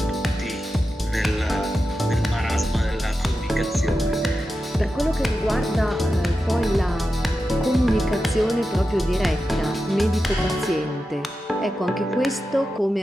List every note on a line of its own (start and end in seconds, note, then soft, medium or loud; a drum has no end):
0.00 0.11 A1 medium
0.00 1.47 G3 medium
0.00 1.47 B3 medium
0.00 1.47 D4 medium
0.00 1.47 A4 loud
0.00 open hi-hat loud
0.13 tambourine medium
0.25 finger snap loud
0.25 kick loud
0.25 snare loud
0.25 closed hi-hat medium
0.25 tambourine medium
0.38 snare soft
0.38 tambourine soft
0.49 open hi-hat medium
0.49 open hi-hat loud
0.63 snare soft
0.63 tambourine medium
0.74 kick loud
0.74 closed hi-hat medium
0.74 tambourine medium
0.88 tambourine soft
0.99 1.34 A1 medium
0.99 closed hi-hat medium
0.99 open hi-hat loud
1.13 tambourine medium
1.24 finger snap loud
1.24 kick loud
1.24 snare loud
1.24 closed hi-hat medium
1.24 tambourine medium
1.38 1.47 D2 medium
1.38 tambourine soft
1.50 1.60 G1 medium
1.50 1.97 G3 medium
1.50 1.97 B3 medium
1.50 1.97 D4 medium
1.50 1.97 A4 loud
1.50 snare soft
1.50 closed hi-hat medium
1.50 open hi-hat loud
1.63 tambourine medium
1.75 kick loud
1.75 closed hi-hat medium
1.75 tambourine medium
1.89 snare soft
1.89 tambourine soft
2.00 2.38 A2 medium
2.00 2.47 G3 medium
2.00 2.47 B3 medium
2.00 2.47 D4 medium
2.00 2.47 A4 medium
2.00 closed hi-hat medium
2.00 open hi-hat loud
2.13 kick medium
2.13 closed hi-hat soft
2.13 tambourine medium
2.24 finger snap loud
2.24 kick loud
2.24 snare loud
2.24 closed hi-hat medium
2.24 tambourine medium
2.38 2.47 D2 medium
2.38 tambourine soft
2.50 2.61 D2 medium
2.50 2.64 G3 medium
2.50 2.64 B3 medium
2.50 2.64 D4 medium
2.50 2.64 A4 medium
2.50 closed hi-hat medium
2.50 open hi-hat loud
2.63 2.96 E1 medium
2.63 tambourine medium
2.74 10.71 D5 medium
2.74 10.71 F#5 medium
2.74 10.71 B5 medium
2.74 10.71 E6 medium
2.74 kick loud
2.74 closed hi-hat medium
2.74 tambourine medium
2.89 tambourine soft
2.99 3.34 E1 loud
2.99 closed hi-hat medium
2.99 open hi-hat loud
3.13 closed hi-hat soft
3.13 tambourine medium
3.25 3.48 B4 loud
3.25 finger snap loud
3.25 kick loud
3.25 snare loud
3.25 closed hi-hat medium
3.25 tambourine medium
3.38 3.47 A1 medium
3.38 tambourine soft
3.50 3.60 D1 medium
3.50 3.64 D3 medium
3.50 3.64 F#3 medium
3.50 3.64 A3 medium
3.50 3.64 E4 loud
3.50 3.76 C#5 loud
3.50 cross-stick medium
3.50 closed hi-hat medium
3.50 open hi-hat loud
3.63 closed hi-hat soft
3.63 tambourine medium
3.75 3.99 D5 loud
3.75 kick loud
3.75 closed hi-hat medium
3.75 tambourine medium
3.88 3.97 E1 loud
3.88 5.47 D3 medium
3.88 5.47 F#3 medium
3.88 5.47 A3 medium
3.88 5.47 E4 medium
3.88 kick medium
3.88 cross-stick medium
3.88 closed hi-hat soft
3.88 tambourine soft
4.00 4.10 E1 loud
4.00 4.26 D5 loud
4.00 closed hi-hat medium
4.00 open hi-hat loud
4.13 cross-stick medium
4.13 tambourine medium
4.25 4.49 B4 loud
4.25 finger snap loud
4.25 kick loud
4.25 snare loud
4.25 closed hi-hat medium
4.25 tambourine medium
4.38 snare soft
4.38 tambourine soft
4.50 6.51 A4 loud
4.50 open hi-hat medium
4.50 open hi-hat loud
4.63 snare soft
4.63 tambourine medium
4.74 kick loud
4.74 closed hi-hat medium
4.74 tambourine medium
4.88 tambourine soft
5.00 5.34 E1 loud
5.00 closed hi-hat medium
5.00 open hi-hat loud
5.13 tambourine medium
5.24 finger snap loud
5.24 kick loud
5.24 snare loud
5.24 closed hi-hat medium
5.24 tambourine medium
5.38 5.47 A1 medium
5.38 tambourine soft
5.50 5.60 D1 medium
5.50 5.97 D3 medium
5.50 5.97 F#3 medium
5.50 5.97 A3 medium
5.50 5.97 E4 medium
5.50 closed hi-hat medium
5.50 open hi-hat loud
5.63 tambourine medium
5.75 kick loud
5.75 closed hi-hat medium
5.75 tambourine medium
5.88 snare soft
5.88 tambourine soft
5.99 6.59 E2 medium
5.99 6.47 D3 medium
5.99 6.47 F#3 medium
5.99 6.47 A3 medium
5.99 6.47 E4 medium
5.99 closed hi-hat medium
5.99 open hi-hat loud
6.13 kick medium
6.13 closed hi-hat soft
6.13 tambourine medium
6.24 finger snap loud
6.24 kick loud
6.24 snare loud
6.24 closed hi-hat medium
6.24 tambourine medium
6.38 tambourine soft
6.50 6.64 D3 medium
6.50 6.64 F#3 medium
6.50 6.64 A3 medium
6.50 6.64 E4 medium
6.50 7.24 G#4 loud
6.50 closed hi-hat medium
6.50 open hi-hat loud
6.63 6.96 E1 loud
6.63 cross-stick medium
6.63 tambourine medium
6.75 kick loud
6.75 closed hi-hat medium
6.75 tambourine medium
6.88 tambourine soft
6.99 7.34 E1 loud
6.99 closed hi-hat medium
6.99 open hi-hat loud
7.13 closed hi-hat soft
7.13 tambourine medium
7.25 7.51 B4 loud
7.25 finger snap loud
7.25 kick loud
7.25 snare loud
7.25 closed hi-hat medium
7.25 tambourine medium
7.38 7.47 A1 medium
7.38 tambourine soft
7.49 7.61 D1 medium
7.49 7.64 D3 loud
7.49 7.64 F#3 medium
7.49 7.64 A3 medium
7.49 7.64 E4 loud
7.49 7.74 C#5 loud
7.49 closed hi-hat medium
7.49 open hi-hat medium
7.63 closed hi-hat soft
7.63 tambourine medium
7.74 8.01 D5 loud
7.74 kick loud
7.74 closed hi-hat medium
7.74 tambourine medium
7.87 7.97 E1 loud
7.87 9.47 D3 medium
7.87 9.47 F#3 medium
7.87 9.47 A3 medium
7.87 9.47 E4 loud
7.87 kick medium
7.87 cross-stick medium
7.87 closed hi-hat soft
7.87 tambourine soft
8.00 8.11 E1 loud
8.00 8.24 A4 medium
8.00 closed hi-hat medium
8.00 open hi-hat loud
8.13 cross-stick medium
8.13 tambourine medium
8.24 8.51 B4 medium
8.24 finger snap loud
8.24 kick loud
8.24 snare loud
8.24 closed hi-hat medium
8.24 tambourine medium
8.38 snare soft
8.38 tambourine soft
8.50 10.50 A4 medium
8.50 open hi-hat loud
8.63 tambourine medium
8.75 kick loud
8.75 closed hi-hat medium
8.75 tambourine medium
8.88 tambourine soft
9.00 9.34 E1 medium
9.00 closed hi-hat medium
9.00 open hi-hat loud
9.13 tambourine medium
9.24 finger snap loud
9.24 kick loud
9.24 snare loud
9.24 closed hi-hat medium
9.24 tambourine medium
9.38 9.48 A1 medium
9.38 tambourine soft
9.50 9.61 D1 medium
9.50 9.97 D3 medium
9.50 9.97 F#3 medium
9.50 9.97 A3 medium
9.50 9.97 E4 loud
9.50 cross-stick medium
9.50 snare loud
9.50 closed hi-hat medium
9.50 open hi-hat loud
9.63 tambourine medium
9.74 closed hi-hat medium
9.74 tambourine medium
9.88 snare soft
9.88 tambourine soft
10.00 10.24 E2 medium
10.00 cross-stick medium
10.00 closed hi-hat medium
10.00 open hi-hat loud
10.13 closed hi-hat soft
10.13 tambourine medium
10.25 10.40 D1 loud
10.25 finger snap loud
10.25 snare loud
10.25 closed hi-hat medium
10.25 tambourine medium
10.38 10.48 B1 medium
10.38 10.47 D3 medium
10.38 10.47 F#3 medium
10.38 10.47 A3 medium
10.38 10.47 F#4 medium
10.38 tambourine soft
10.50 10.64 D3 medium
10.50 10.64 F#3 medium
10.50 10.64 A3 medium
10.50 10.64 F#4 loud
10.50 closed hi-hat medium
10.50 open hi-hat loud
10.63 cross-stick medium
10.63 closed hi-hat soft
10.63 tambourine medium
10.75 12.78 D4 medium
10.75 12.78 A4 medium
10.75 12.78 D5 medium
10.75 12.78 G5 medium
10.75 12.78 B5 medium
10.75 closed hi-hat medium
10.96 12.78 A4 medium
10.96 closed hi-hat medium
11.13 closed hi-hat soft
11.21 12.78 G5 medium
11.25 finger snap loud
11.25 closed hi-hat medium
11.50 11.64 G3 medium
11.50 11.64 B3 medium
11.50 11.64 D4 medium
11.50 11.64 A4 loud
11.50 cross-stick medium
11.50 closed hi-hat medium
11.63 closed hi-hat soft
11.74 12.21 B4 medium
11.74 closed hi-hat medium
11.88 12.78 B2 medium
11.88 12.78 G3 medium
11.88 12.78 D4 medium
11.88 12.78 A4 medium
11.88 cross-stick medium
12.00 closed hi-hat medium
12.13 cross-stick medium
12.25 12.76 C5 loud
12.25 finger snap loud
12.25 closed hi-hat medium
12.38 snare soft
12.50 open hi-hat medium
12.63 snare soft
12.75 12.78 D5 loud
12.75 closed hi-hat medium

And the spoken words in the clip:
tutti nel, nel marasma della comunicazione. per quello che riguarda eh, poi la mh, comunicazione proprio diretta, medico-paziente, ecco, anche questo come